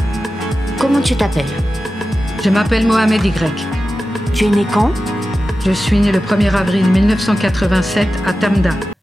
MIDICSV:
0, 0, Header, 1, 4, 480
1, 0, Start_track
1, 0, Tempo, 535714
1, 1422, Time_signature, 4, 2, 24, 8
1, 8001, End_track
2, 0, Start_track
2, 0, Title_t, "Synth keys"
2, 0, Program_c, 0, 88
2, 0, Control_c, 0, 64, 127
2, 0, Note_on_c, 0, 54, 108
2, 0, Note_on_c, 0, 57, 99
2, 0, Note_on_c, 0, 61, 98
2, 0, Note_on_c, 0, 64, 97
2, 0, Note_on_c, 0, 68, 116
2, 174, Note_off_c, 0, 54, 0
2, 178, Note_off_c, 0, 57, 0
2, 181, Note_off_c, 0, 61, 0
2, 185, Note_off_c, 0, 64, 0
2, 189, Note_off_c, 0, 68, 0
2, 347, Note_on_c, 0, 54, 81
2, 354, Note_on_c, 0, 57, 72
2, 362, Note_on_c, 0, 61, 77
2, 369, Note_on_c, 0, 64, 76
2, 376, Note_on_c, 0, 69, 91
2, 634, Note_off_c, 0, 54, 0
2, 638, Note_off_c, 0, 57, 0
2, 642, Note_off_c, 0, 61, 0
2, 645, Note_off_c, 0, 64, 0
2, 649, Note_off_c, 0, 69, 0
2, 687, Note_on_c, 0, 54, 75
2, 695, Note_on_c, 0, 57, 68
2, 702, Note_on_c, 0, 61, 68
2, 709, Note_on_c, 0, 64, 72
2, 716, Note_on_c, 0, 71, 87
2, 1470, Note_off_c, 0, 54, 0
2, 1474, Note_off_c, 0, 57, 0
2, 1477, Note_off_c, 0, 61, 0
2, 1481, Note_off_c, 0, 64, 0
2, 1484, Note_off_c, 0, 71, 0
2, 2266, Note_on_c, 0, 54, 80
2, 2272, Note_on_c, 0, 57, 77
2, 2279, Note_on_c, 0, 61, 75
2, 2287, Note_on_c, 0, 64, 76
2, 2295, Note_on_c, 0, 66, 89
2, 2938, Note_off_c, 0, 54, 0
2, 2941, Note_off_c, 0, 57, 0
2, 2944, Note_off_c, 0, 61, 0
2, 2948, Note_off_c, 0, 64, 0
2, 2952, Note_off_c, 0, 66, 0
2, 3088, Note_on_c, 0, 54, 83
2, 3096, Note_on_c, 0, 57, 77
2, 3103, Note_on_c, 0, 61, 76
2, 3110, Note_on_c, 0, 64, 80
2, 3118, Note_on_c, 0, 68, 92
2, 3295, Note_off_c, 0, 54, 0
2, 3298, Note_off_c, 0, 57, 0
2, 3302, Note_off_c, 0, 61, 0
2, 3306, Note_off_c, 0, 64, 0
2, 3309, Note_off_c, 0, 68, 0
2, 3328, Note_on_c, 0, 54, 106
2, 3335, Note_on_c, 0, 58, 100
2, 3342, Note_on_c, 0, 59, 98
2, 3350, Note_on_c, 0, 63, 92
2, 3353, Control_c, 0, 64, 0
2, 3357, Note_on_c, 0, 68, 117
2, 3515, Control_c, 0, 64, 127
2, 4014, Note_off_c, 0, 54, 0
2, 4018, Note_off_c, 0, 58, 0
2, 4021, Note_off_c, 0, 59, 0
2, 4025, Note_off_c, 0, 63, 0
2, 4029, Note_off_c, 0, 68, 0
2, 4187, Note_on_c, 0, 54, 82
2, 4195, Note_on_c, 0, 58, 76
2, 4202, Note_on_c, 0, 59, 75
2, 4209, Note_on_c, 0, 63, 75
2, 4217, Note_on_c, 0, 68, 92
2, 4474, Note_off_c, 0, 54, 0
2, 4478, Note_off_c, 0, 58, 0
2, 4482, Note_off_c, 0, 59, 0
2, 4485, Note_off_c, 0, 63, 0
2, 4489, Note_off_c, 0, 68, 0
2, 4529, Note_on_c, 0, 54, 76
2, 4537, Note_on_c, 0, 58, 69
2, 4544, Note_on_c, 0, 59, 73
2, 4551, Note_on_c, 0, 63, 71
2, 4559, Note_on_c, 0, 68, 80
2, 5311, Note_off_c, 0, 54, 0
2, 5315, Note_off_c, 0, 58, 0
2, 5318, Note_off_c, 0, 59, 0
2, 5322, Note_off_c, 0, 63, 0
2, 5326, Note_off_c, 0, 68, 0
2, 6108, Note_on_c, 0, 54, 82
2, 6115, Note_on_c, 0, 58, 76
2, 6123, Note_on_c, 0, 59, 72
2, 6130, Note_on_c, 0, 63, 77
2, 6138, Note_on_c, 0, 68, 89
2, 6710, Note_off_c, 0, 68, 0
2, 6779, Note_off_c, 0, 54, 0
2, 6782, Note_off_c, 0, 58, 0
2, 6786, Note_off_c, 0, 59, 0
2, 6790, Note_off_c, 0, 63, 0
2, 6842, Note_on_c, 0, 75, 66
2, 6848, Note_on_c, 0, 71, 60
2, 6932, Note_off_c, 0, 71, 0
2, 6937, Note_off_c, 0, 75, 0
2, 6943, Note_on_c, 0, 71, 73
2, 6949, Note_on_c, 0, 68, 61
2, 7070, Note_off_c, 0, 68, 0
2, 7074, Note_off_c, 0, 71, 0
2, 7081, Note_on_c, 0, 68, 66
2, 7164, Note_on_c, 0, 54, 113
2, 7171, Note_on_c, 0, 57, 99
2, 7178, Note_on_c, 0, 61, 96
2, 7182, Note_off_c, 0, 68, 0
2, 7186, Note_on_c, 0, 64, 99
2, 7191, Control_c, 0, 64, 0
2, 7193, Note_on_c, 0, 68, 122
2, 7325, Control_c, 0, 64, 127
2, 7852, Note_off_c, 0, 54, 0
2, 7856, Note_off_c, 0, 57, 0
2, 7860, Note_off_c, 0, 61, 0
2, 7864, Note_off_c, 0, 64, 0
2, 7867, Note_off_c, 0, 68, 0
2, 8001, End_track
3, 0, Start_track
3, 0, Title_t, "Pipe organ"
3, 0, Program_c, 1, 19
3, 0, Note_on_c, 1, 42, 67
3, 0, Note_on_c, 1, 52, 64
3, 0, Note_on_c, 1, 57, 61
3, 0, Note_on_c, 1, 80, 77
3, 3305, Note_off_c, 1, 42, 0
3, 3305, Note_off_c, 1, 52, 0
3, 3305, Note_off_c, 1, 57, 0
3, 3305, Note_off_c, 1, 80, 0
3, 3340, Note_on_c, 1, 44, 69
3, 3341, Note_on_c, 1, 47, 62
3, 3341, Note_on_c, 1, 70, 74
3, 3342, Note_on_c, 1, 54, 63
3, 5242, Note_off_c, 1, 70, 0
3, 5262, Note_on_c, 1, 68, 76
3, 7145, Note_off_c, 1, 44, 0
3, 7145, Note_off_c, 1, 47, 0
3, 7146, Note_off_c, 1, 54, 0
3, 7182, Note_on_c, 1, 42, 69
3, 7182, Note_on_c, 1, 52, 64
3, 7182, Note_on_c, 1, 57, 62
3, 8001, Note_off_c, 1, 42, 0
3, 8001, Note_off_c, 1, 52, 0
3, 8001, Note_off_c, 1, 57, 0
3, 8001, Note_off_c, 1, 68, 0
3, 8001, End_track
4, 0, Start_track
4, 0, Title_t, "Drums"
4, 122, Note_on_c, 9, 82, 54
4, 124, Note_on_c, 9, 63, 75
4, 212, Note_off_c, 9, 82, 0
4, 214, Note_off_c, 9, 63, 0
4, 221, Note_on_c, 9, 37, 94
4, 221, Note_on_c, 9, 63, 71
4, 221, Note_on_c, 9, 82, 88
4, 311, Note_off_c, 9, 37, 0
4, 311, Note_off_c, 9, 63, 0
4, 311, Note_off_c, 9, 82, 0
4, 366, Note_on_c, 9, 82, 47
4, 455, Note_off_c, 9, 82, 0
4, 462, Note_on_c, 9, 82, 73
4, 464, Note_on_c, 9, 36, 106
4, 551, Note_off_c, 9, 82, 0
4, 553, Note_off_c, 9, 36, 0
4, 601, Note_on_c, 9, 82, 54
4, 605, Note_on_c, 9, 63, 73
4, 690, Note_off_c, 9, 82, 0
4, 695, Note_off_c, 9, 63, 0
4, 700, Note_on_c, 9, 82, 97
4, 789, Note_off_c, 9, 82, 0
4, 841, Note_on_c, 9, 82, 58
4, 931, Note_off_c, 9, 82, 0
4, 942, Note_on_c, 9, 36, 91
4, 946, Note_on_c, 9, 82, 66
4, 952, Note_on_c, 9, 64, 79
4, 1032, Note_off_c, 9, 36, 0
4, 1036, Note_off_c, 9, 82, 0
4, 1042, Note_off_c, 9, 64, 0
4, 1080, Note_on_c, 9, 37, 97
4, 1081, Note_on_c, 9, 36, 87
4, 1082, Note_on_c, 9, 82, 55
4, 1083, Note_on_c, 9, 63, 49
4, 1169, Note_off_c, 9, 37, 0
4, 1171, Note_off_c, 9, 36, 0
4, 1171, Note_off_c, 9, 82, 0
4, 1172, Note_off_c, 9, 63, 0
4, 1184, Note_on_c, 9, 82, 99
4, 1274, Note_off_c, 9, 82, 0
4, 1319, Note_on_c, 9, 82, 52
4, 1409, Note_off_c, 9, 82, 0
4, 1421, Note_on_c, 9, 82, 68
4, 1422, Note_on_c, 9, 36, 121
4, 1426, Note_on_c, 9, 64, 72
4, 1511, Note_off_c, 9, 82, 0
4, 1512, Note_off_c, 9, 36, 0
4, 1516, Note_off_c, 9, 64, 0
4, 1562, Note_on_c, 9, 82, 55
4, 1652, Note_off_c, 9, 82, 0
4, 1659, Note_on_c, 9, 37, 94
4, 1661, Note_on_c, 9, 82, 89
4, 1664, Note_on_c, 9, 63, 81
4, 1749, Note_off_c, 9, 37, 0
4, 1750, Note_off_c, 9, 82, 0
4, 1754, Note_off_c, 9, 63, 0
4, 1799, Note_on_c, 9, 63, 73
4, 1801, Note_on_c, 9, 37, 91
4, 1804, Note_on_c, 9, 82, 55
4, 1889, Note_off_c, 9, 63, 0
4, 1891, Note_off_c, 9, 37, 0
4, 1894, Note_off_c, 9, 82, 0
4, 1901, Note_on_c, 9, 64, 75
4, 1901, Note_on_c, 9, 82, 62
4, 1904, Note_on_c, 9, 36, 85
4, 1991, Note_off_c, 9, 64, 0
4, 1991, Note_off_c, 9, 82, 0
4, 1993, Note_off_c, 9, 36, 0
4, 2040, Note_on_c, 9, 82, 54
4, 2044, Note_on_c, 9, 63, 75
4, 2129, Note_off_c, 9, 82, 0
4, 2133, Note_off_c, 9, 63, 0
4, 2140, Note_on_c, 9, 37, 93
4, 2140, Note_on_c, 9, 63, 77
4, 2140, Note_on_c, 9, 82, 86
4, 2229, Note_off_c, 9, 82, 0
4, 2230, Note_off_c, 9, 37, 0
4, 2230, Note_off_c, 9, 63, 0
4, 2284, Note_on_c, 9, 82, 45
4, 2373, Note_off_c, 9, 82, 0
4, 2380, Note_on_c, 9, 82, 76
4, 2383, Note_on_c, 9, 36, 103
4, 2469, Note_off_c, 9, 82, 0
4, 2472, Note_off_c, 9, 36, 0
4, 2519, Note_on_c, 9, 82, 52
4, 2523, Note_on_c, 9, 63, 73
4, 2609, Note_off_c, 9, 82, 0
4, 2613, Note_off_c, 9, 63, 0
4, 2618, Note_on_c, 9, 82, 97
4, 2707, Note_off_c, 9, 82, 0
4, 2760, Note_on_c, 9, 82, 58
4, 2850, Note_off_c, 9, 82, 0
4, 2861, Note_on_c, 9, 36, 90
4, 2865, Note_on_c, 9, 39, 91
4, 2865, Note_on_c, 9, 82, 68
4, 2870, Note_on_c, 9, 64, 73
4, 2951, Note_off_c, 9, 36, 0
4, 2954, Note_off_c, 9, 39, 0
4, 2954, Note_off_c, 9, 82, 0
4, 2960, Note_off_c, 9, 64, 0
4, 3000, Note_on_c, 9, 63, 50
4, 3001, Note_on_c, 9, 82, 57
4, 3089, Note_off_c, 9, 63, 0
4, 3090, Note_off_c, 9, 82, 0
4, 3100, Note_on_c, 9, 37, 97
4, 3103, Note_on_c, 9, 82, 98
4, 3189, Note_off_c, 9, 37, 0
4, 3193, Note_off_c, 9, 82, 0
4, 3237, Note_on_c, 9, 82, 52
4, 3327, Note_off_c, 9, 82, 0
4, 3340, Note_on_c, 9, 82, 69
4, 3342, Note_on_c, 9, 36, 117
4, 3343, Note_on_c, 9, 64, 72
4, 3430, Note_off_c, 9, 82, 0
4, 3431, Note_off_c, 9, 36, 0
4, 3433, Note_off_c, 9, 64, 0
4, 3481, Note_on_c, 9, 82, 53
4, 3571, Note_off_c, 9, 82, 0
4, 3579, Note_on_c, 9, 37, 93
4, 3581, Note_on_c, 9, 82, 92
4, 3582, Note_on_c, 9, 63, 76
4, 3669, Note_off_c, 9, 37, 0
4, 3670, Note_off_c, 9, 82, 0
4, 3672, Note_off_c, 9, 63, 0
4, 3718, Note_on_c, 9, 63, 73
4, 3721, Note_on_c, 9, 37, 96
4, 3724, Note_on_c, 9, 82, 57
4, 3807, Note_off_c, 9, 63, 0
4, 3811, Note_off_c, 9, 37, 0
4, 3813, Note_off_c, 9, 82, 0
4, 3821, Note_on_c, 9, 64, 75
4, 3821, Note_on_c, 9, 82, 65
4, 3823, Note_on_c, 9, 36, 85
4, 3910, Note_off_c, 9, 64, 0
4, 3911, Note_off_c, 9, 82, 0
4, 3913, Note_off_c, 9, 36, 0
4, 3959, Note_on_c, 9, 82, 52
4, 3964, Note_on_c, 9, 63, 74
4, 4049, Note_off_c, 9, 82, 0
4, 4054, Note_off_c, 9, 63, 0
4, 4060, Note_on_c, 9, 37, 92
4, 4060, Note_on_c, 9, 82, 88
4, 4062, Note_on_c, 9, 63, 78
4, 4149, Note_off_c, 9, 82, 0
4, 4150, Note_off_c, 9, 37, 0
4, 4152, Note_off_c, 9, 63, 0
4, 4204, Note_on_c, 9, 82, 45
4, 4294, Note_off_c, 9, 82, 0
4, 4300, Note_on_c, 9, 82, 73
4, 4303, Note_on_c, 9, 36, 100
4, 4389, Note_off_c, 9, 82, 0
4, 4392, Note_off_c, 9, 36, 0
4, 4439, Note_on_c, 9, 82, 56
4, 4445, Note_on_c, 9, 63, 75
4, 4529, Note_off_c, 9, 82, 0
4, 4534, Note_off_c, 9, 63, 0
4, 4537, Note_on_c, 9, 82, 99
4, 4627, Note_off_c, 9, 82, 0
4, 4678, Note_on_c, 9, 82, 59
4, 4768, Note_off_c, 9, 82, 0
4, 4781, Note_on_c, 9, 36, 87
4, 4784, Note_on_c, 9, 82, 69
4, 4791, Note_on_c, 9, 64, 80
4, 4871, Note_off_c, 9, 36, 0
4, 4873, Note_off_c, 9, 82, 0
4, 4880, Note_off_c, 9, 64, 0
4, 4919, Note_on_c, 9, 37, 92
4, 4920, Note_on_c, 9, 63, 50
4, 4921, Note_on_c, 9, 36, 90
4, 4921, Note_on_c, 9, 82, 56
4, 5009, Note_off_c, 9, 37, 0
4, 5010, Note_off_c, 9, 36, 0
4, 5010, Note_off_c, 9, 63, 0
4, 5011, Note_off_c, 9, 82, 0
4, 5024, Note_on_c, 9, 82, 100
4, 5113, Note_off_c, 9, 82, 0
4, 5158, Note_on_c, 9, 82, 50
4, 5248, Note_off_c, 9, 82, 0
4, 5261, Note_on_c, 9, 82, 69
4, 5262, Note_on_c, 9, 36, 120
4, 5264, Note_on_c, 9, 64, 72
4, 5351, Note_off_c, 9, 82, 0
4, 5352, Note_off_c, 9, 36, 0
4, 5354, Note_off_c, 9, 64, 0
4, 5401, Note_on_c, 9, 82, 54
4, 5491, Note_off_c, 9, 82, 0
4, 5500, Note_on_c, 9, 37, 96
4, 5501, Note_on_c, 9, 82, 89
4, 5502, Note_on_c, 9, 63, 78
4, 5589, Note_off_c, 9, 37, 0
4, 5591, Note_off_c, 9, 82, 0
4, 5592, Note_off_c, 9, 63, 0
4, 5638, Note_on_c, 9, 63, 76
4, 5641, Note_on_c, 9, 37, 96
4, 5644, Note_on_c, 9, 82, 56
4, 5727, Note_off_c, 9, 63, 0
4, 5730, Note_off_c, 9, 37, 0
4, 5733, Note_off_c, 9, 82, 0
4, 5741, Note_on_c, 9, 64, 76
4, 5742, Note_on_c, 9, 82, 64
4, 5744, Note_on_c, 9, 36, 87
4, 5830, Note_off_c, 9, 64, 0
4, 5831, Note_off_c, 9, 82, 0
4, 5833, Note_off_c, 9, 36, 0
4, 5880, Note_on_c, 9, 82, 52
4, 5884, Note_on_c, 9, 63, 77
4, 5969, Note_off_c, 9, 82, 0
4, 5974, Note_off_c, 9, 63, 0
4, 5980, Note_on_c, 9, 82, 90
4, 5981, Note_on_c, 9, 37, 90
4, 5981, Note_on_c, 9, 63, 78
4, 6070, Note_off_c, 9, 37, 0
4, 6070, Note_off_c, 9, 63, 0
4, 6070, Note_off_c, 9, 82, 0
4, 6125, Note_on_c, 9, 82, 45
4, 6215, Note_off_c, 9, 82, 0
4, 6221, Note_on_c, 9, 82, 73
4, 6223, Note_on_c, 9, 36, 103
4, 6311, Note_off_c, 9, 82, 0
4, 6313, Note_off_c, 9, 36, 0
4, 6360, Note_on_c, 9, 82, 54
4, 6365, Note_on_c, 9, 63, 70
4, 6450, Note_off_c, 9, 82, 0
4, 6454, Note_off_c, 9, 63, 0
4, 6459, Note_on_c, 9, 82, 102
4, 6549, Note_off_c, 9, 82, 0
4, 6601, Note_on_c, 9, 82, 59
4, 6690, Note_off_c, 9, 82, 0
4, 6702, Note_on_c, 9, 36, 88
4, 6706, Note_on_c, 9, 82, 66
4, 6711, Note_on_c, 9, 64, 75
4, 6792, Note_off_c, 9, 36, 0
4, 6796, Note_off_c, 9, 82, 0
4, 6800, Note_off_c, 9, 64, 0
4, 6841, Note_on_c, 9, 36, 91
4, 6841, Note_on_c, 9, 63, 48
4, 6841, Note_on_c, 9, 82, 56
4, 6930, Note_off_c, 9, 36, 0
4, 6931, Note_off_c, 9, 63, 0
4, 6931, Note_off_c, 9, 82, 0
4, 6944, Note_on_c, 9, 82, 96
4, 7033, Note_off_c, 9, 82, 0
4, 7078, Note_on_c, 9, 82, 54
4, 7168, Note_off_c, 9, 82, 0
4, 7181, Note_on_c, 9, 82, 69
4, 7182, Note_on_c, 9, 36, 121
4, 7185, Note_on_c, 9, 64, 69
4, 7270, Note_off_c, 9, 82, 0
4, 7271, Note_off_c, 9, 36, 0
4, 7274, Note_off_c, 9, 64, 0
4, 7321, Note_on_c, 9, 82, 55
4, 7411, Note_off_c, 9, 82, 0
4, 7419, Note_on_c, 9, 37, 94
4, 7421, Note_on_c, 9, 82, 94
4, 7423, Note_on_c, 9, 63, 79
4, 7509, Note_off_c, 9, 37, 0
4, 7510, Note_off_c, 9, 82, 0
4, 7513, Note_off_c, 9, 63, 0
4, 7560, Note_on_c, 9, 63, 72
4, 7561, Note_on_c, 9, 37, 98
4, 7564, Note_on_c, 9, 82, 57
4, 7649, Note_off_c, 9, 63, 0
4, 7651, Note_off_c, 9, 37, 0
4, 7653, Note_off_c, 9, 82, 0
4, 7662, Note_on_c, 9, 64, 75
4, 7663, Note_on_c, 9, 82, 63
4, 7664, Note_on_c, 9, 36, 87
4, 7752, Note_off_c, 9, 64, 0
4, 7752, Note_off_c, 9, 82, 0
4, 7753, Note_off_c, 9, 36, 0
4, 7800, Note_on_c, 9, 82, 55
4, 7805, Note_on_c, 9, 63, 78
4, 7889, Note_off_c, 9, 82, 0
4, 7894, Note_off_c, 9, 63, 0
4, 7900, Note_on_c, 9, 37, 91
4, 7900, Note_on_c, 9, 82, 93
4, 7901, Note_on_c, 9, 63, 75
4, 7989, Note_off_c, 9, 82, 0
4, 7990, Note_off_c, 9, 37, 0
4, 7991, Note_off_c, 9, 63, 0
4, 8001, End_track
0, 0, End_of_file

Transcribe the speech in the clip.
Comment tu t'appelles? Je m'appelle Mohamed Y. Tu es né quand? Je suis né le 1er avril 1987 à Tamda.